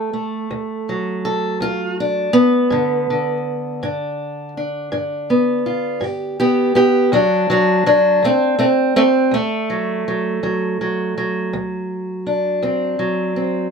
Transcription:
Already playing: A3 A4
0.13 A3
0.51 D2
0.89 F#3
1.25 A4
1.60 D2 F4
2.00 D4
2.33 B3
2.70 G2 D3
3.10 D3
3.83 G2 D4
4.57 D4
4.92 G2 D4
5.30 B3
5.66 F4
6.01 G2 B3 G4
6.40 B3 G4
6.75 B3 G4
7.12 D2 F#3 D4
7.50 F#3 D4
7.86 F#3 D4
8.23 D2 A3 C4
8.59 A3 C4
8.96 A3 C4
9.31 D2 A3
9.70 F#3
10.08 F#3
10.43 D2 F#3
10.81 F#3
11.18 F#3
11.53 D2
12.27 D4
12.62 D2 C4
12.99 F#3
13.36 C4

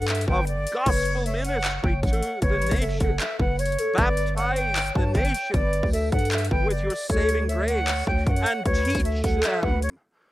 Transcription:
Already playing: G2 A4
0.02 closed hi-hat
0.08 E5, clap, closed hi-hat
0.15 closed hi-hat
0.21 closed hi-hat
0.28 G1 B4 G5, kick
0.47 F#1 D5, closed hi-hat
0.57 G1
0.67 closed hi-hat
0.86 F#1 B4 C#5, kick, closed hi-hat, crash
1.05 closed hi-hat
1.25 C#5 E5, closed hi-hat
1.45 F#5, closed hi-hat
1.64 clap, closed hi-hat
1.84 F#1 G5, kick
2.03 A1 F#5, kick, closed hi-hat
2.13 closed hi-hat
2.23 closed hi-hat
2.42 F#1 B4 C#5, kick, closed hi-hat
2.62 A1, closed hi-hat
2.66 closed hi-hat
2.71 F#1, kick, closed hi-hat
2.76 closed hi-hat
2.81 A4 E5, closed hi-hat
3.00 F#1 F#5, kick, closed hi-hat
3.20 E5, clap, closed hi-hat
3.40 F#1 B4 F#5, kick
3.59 C#5, closed hi-hat
3.65 closed hi-hat
3.72 closed hi-hat
3.79 A4, closed hi-hat
3.98 G1 B4 D5, kick, closed hi-hat
4.17 closed hi-hat
4.37 C#5 F#5, closed hi-hat
4.56 G5, closed hi-hat
4.76 clap, closed hi-hat
4.95 G2 A5, kick
5.15 G1 G5, kick, closed hi-hat
5.25 closed hi-hat
5.34 closed hi-hat
5.53 G1 B4 D5, kick, closed hi-hat
5.73 closed hi-hat
5.83 D2, kick
5.93 A4 E5, closed hi-hat
6.12 G2 F#5, kick, closed hi-hat
6.19 closed hi-hat
6.25 closed hi-hat
6.32 E5, clap, closed hi-hat
6.38 closed hi-hat
6.45 closed hi-hat
6.51 G1 B4 G5, kick
6.70 F#1 D5, closed hi-hat
6.80 G1
6.90 closed hi-hat
7.09 D2 A4 C#5, kick, closed hi-hat
7.29 closed hi-hat
7.48 C#5 E5, closed hi-hat
7.68 F#5, closed hi-hat
7.88 clap, closed hi-hat
8.07 D2 G5, kick
8.27 F#2 F#5, kick, closed hi-hat
8.36 closed hi-hat
8.46 closed hi-hat
8.65 D2 B4 C#5, kick, closed hi-hat
8.85 F#2, closed hi-hat
8.90 closed hi-hat
8.95 D2, kick, closed hi-hat
9.00 closed hi-hat
9.04 A4 E5, closed hi-hat
9.24 D2 F#5, kick, closed hi-hat
9.43 E5, clap, closed hi-hat
9.63 D2 B4 F#5, kick
9.82 C#5, closed hi-hat

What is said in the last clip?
of gospel ministry to the nations. Baptize the nations with your saving grace and teach them